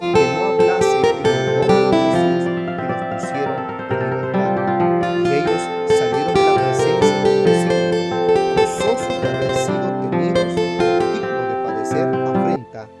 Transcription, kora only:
Already playing: F3 C4 F4 D5
0.14 C4
0.59 C4
0.80 G4
1.03 F4
1.24 C3
1.47 C4
1.69 G3 D4
2.13 F3
2.46 D5
2.57 E5
2.68 F5
2.78 C4 E5
2.89 D5
3.01 E5
3.11 F5
3.23 C4 E5
3.34 D5
3.46 A#4
3.58 A4
3.69 A#4
3.79 C5
3.90 C3 A#4
4.00 A4
4.11 A#4
4.23 C5
4.34 G3 A4
4.45 F4
4.57 G4
4.67 F4
4.80 F3
5.01 D5
5.45 C4
5.90 C4
6.12 G4
6.34 F4
6.56 C3
6.78 C4
7.01 G3 D4
7.45 F3
7.66 D5
8.11 C4
8.56 C4
8.78 G4
9.00 F4
9.22 C3
9.45 C4
9.68 G3 D4
10.12 F3
10.34 D5
10.79 C4
11.01 C5
11.23 C4
11.68 E4
11.91 C3
12.13 C4
12.35 G3 F4

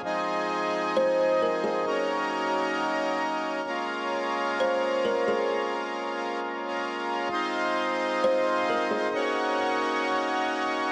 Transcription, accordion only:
Already playing: F3
0.05 G#3 C4 D#4 G#4
1.87 F#3 A#3 C#4 A#4
3.69 G#3 F4
7.33 C4 D#4 C5
9.15 A#3 C#4 F#4 C#5

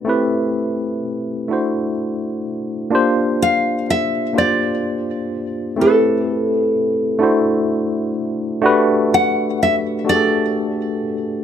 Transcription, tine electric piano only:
0.05 A3 C4 E4 G4
0.09 B4
1.48 A3 D4 E4 F#4
1.53 C5
2.90 A#3 D4 F4 G4
2.95 C5
4.33 A#3 D4 F4 G4
4.38 C5
5.76 A3 C4 E4 G4
5.81 A#4
5.87 B4
7.19 A3 D4 E4 F#4
7.23 C5
8.61 A3 D4 F#4 G4
8.66 B4
10.04 A3 D4 F#4 G4
10.09 G#4
10.16 A4

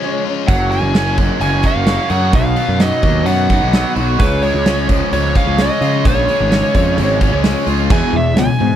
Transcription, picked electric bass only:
0.48 F#1
0.82 F#1
1.18 F#1
1.40 F#1
1.76 F#1
2.10 F#2
2.33 B1
2.68 F#2
3.03 D#2
3.26 F#2
3.62 B1
3.96 B1
4.19 C#2
4.54 C#2
4.89 C#2
5.12 C#2
5.46 C#2
5.81 C#3
6.05 A#1
6.40 G#1
6.75 F2
6.98 G#1
7.32 C#2
7.67 C#2
7.90 E2
8.13 E2
8.37 C#2
8.61 G#2

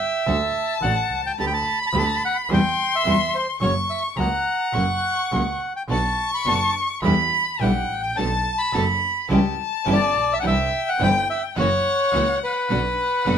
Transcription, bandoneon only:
Already playing: E5
0.82 F#5
1.26 G5
1.40 A5
1.47 G5
1.54 A5
1.82 B5
1.87 A5 B5
1.99 A5
2.25 F#5
2.53 G5
2.96 E5
3.35 C5
3.62 C#5
3.90 E5
4.20 F#5
5.34 F#5
5.76 G5
5.91 A5
6.34 B5
6.49 A5
7.62 F#5
8.03 G5
8.16 A5
8.58 B5
8.73 A5
9.93 D5
10.33 E5
10.40 F#5
10.47 E5
10.89 F#5
11.03 G5
11.30 E5
11.59 C#5
12.44 B4

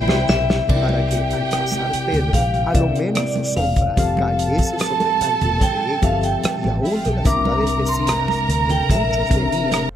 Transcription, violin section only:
Already playing: E4 C5 G5
0.69 G4 G5
3.97 A4 A5
6.84 E4 E5
6.94 F4 F5
7.03 G4 G5
7.15 A4 A5
7.25 A#4 A#5

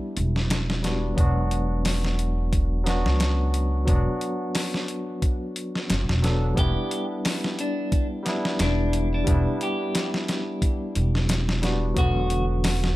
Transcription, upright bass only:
0.17 E1
1.18 E1
3.06 C#2
3.88 E1
5.90 F#1
6.09 E1
6.57 E1
8.60 E1
9.27 E1
10.96 E1
11.97 E1

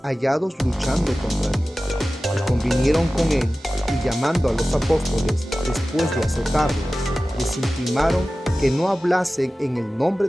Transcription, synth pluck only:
1.77 A#4
1.90 A#4
2.24 C5
2.37 C5
2.71 C5
3.65 F5
3.88 F5
5.52 A4
5.65 A4
5.99 C5
6.12 C5
6.93 G4
7.06 G4
7.16 G4

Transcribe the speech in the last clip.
hallados luchando contra Dios. Y convinieron con él, y llamando a los apóstoles, después de azotarles, les intimaron que no hablasen en el nombre